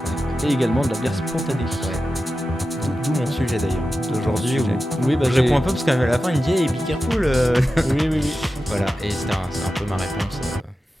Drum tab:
HH |----------------|----------------|----------------|----------------|
SH |xx-xxx-xxx-xxx-x|xx-xxx-xxx-xxx-x|xx-xxx-xxx-xxx-x|xx-xxx-xxx-xxx-x|
CP |----------------|----------------|----------------|----------------|
BD |----------------|----------------|----------------|----------------|

HH |xxoxxxoxxxoxxxox|xxoxxxoxxxoxxxox|
SH |----------------|----------------|
CP |x---x---x---x---|x---x---x---x---|
BD |o---o---o---o---|o---o---o---o---|